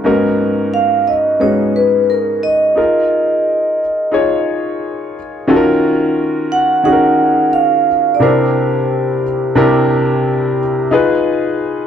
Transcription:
0.04 G#2 A#3 C#4 D#4 F#4 A#4
0.11 B3
0.74 F5
1.08 D#5
1.40 G#2 B3 C#4 D#4 F#4 G#4 C#5
1.76 B4
2.10 A#4
2.43 D#5
2.75 D#4 F4 G#4 A#4
4.12 D#4 F4 G#4 C#5
5.47 D#3 C#4 F4 F#4 A4
5.56 A#4
6.52 F#5
6.83 D#3 C#4 D#4 F#4 G#4 F#5
6.92 A#4
7.53 F5
8.15 D5
8.20 C3 D4 E4 G4 A#4 C5
9.55 C3 D4 E4 G4 A#4
10.91 D#4 F4 G#4 B4

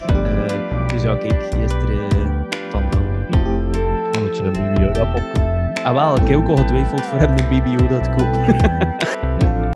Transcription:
Already playing: E4 F4 E5 D6
0.04 F3 A3, closed hi-hat
0.09 G1 G3 B3 D4 G4 B4 D5 G5 B5, kick
0.14 G4
0.49 D4 F4 B4, closed hi-hat
0.71 B1
0.89 finger snap, closed hi-hat
1.30 B1 D4, kick, closed hi-hat
1.52 B1, closed hi-hat
1.70 B4, closed hi-hat
2.11 D2, kick, closed hi-hat
2.52 D4 F4 B4, finger snap, closed hi-hat
2.74 C2
2.92 F#1, kick, closed hi-hat
3.29 F3 A3
3.33 F1 F3 C4 E4 A4 A5 E6, kick, closed hi-hat
3.39 F#4
3.45 G4
3.73 C4 E4 A4, closed hi-hat
4.14 finger snap, closed hi-hat
4.55 E1 C4 E5, closed hi-hat
4.76 E1, kick
4.95 G4, closed hi-hat
5.17 A4
5.35 F1 E5, kick, closed hi-hat
5.76 C4 E4 A4, finger snap, closed hi-hat
6.12 G3 B3, closed hi-hat
6.17 A1 A3 C4 E4 A4 G5 B5, kick
6.22 A4
6.57 A1 A3 B4, closed hi-hat
6.98 C4 G4 B4 E5, closed hi-hat
7.20 C2
7.38 finger snap, closed hi-hat
7.79 B1 C4, kick, closed hi-hat
8.01 B1
8.18 G3 B3 C4 E4 B4 G5, closed hi-hat
8.23 A4
8.60 E2, kick, closed hi-hat
9.00 C4 G4 B4 E5, finger snap, closed hi-hat
9.23 C2
9.37 F3 C4
9.41 A1 A3 C4 D4 F4 D5 F5 D6 E6, kick, closed hi-hat
9.46 A4

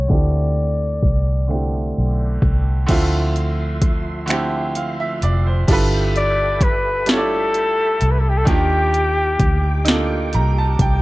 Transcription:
Already playing: D3 A3 C4 E4 F#4 G4 C#5
0.08 D2 D3 A3 C4 D5, kick, closed hi-hat
0.12 E4 G4
0.57 closed hi-hat
1.02 C2, kick, closed hi-hat
1.48 D3 A3 C4, finger snap, closed hi-hat
1.52 E4 G4
1.96 B1, closed hi-hat
2.42 C2, kick, closed hi-hat
2.86 D2 D3 F3 A3 C4 E5 C6, kick, closed hi-hat, crash
2.91 E4 F4
3.36 closed hi-hat
3.82 kick, closed hi-hat
4.26 D3 A3 C4, closed hi-hat
4.30 E4 G4, finger snap
4.75 F5, closed hi-hat
5.00 E5
5.22 F1 D5, closed hi-hat
5.47 C5
5.67 G1 G3 D4 E4 F4 A4 E5 G5 B5, kick, closed hi-hat, crash
5.73 B4
6.16 D5, closed hi-hat
6.61 B4, kick, closed hi-hat
7.06 G3 D4 E4 F4 A4, snare, closed hi-hat
7.10 A4 C#5
7.17 D5
7.54 closed hi-hat
8.01 C2, closed hi-hat
8.11 B4
8.20 A4
8.29 G4
8.38 A4
8.45 D#2 D#3 A#3 D4 G4 D6, kick, closed hi-hat
8.49 F4 G4
8.94 closed hi-hat
9.40 D2, kick, closed hi-hat
9.85 A#3 D4 D#4, snare, closed hi-hat
9.89 F4 A4
10.33 C2 A#5, closed hi-hat
10.58 A5
10.79 C2 G5, kick, closed hi-hat

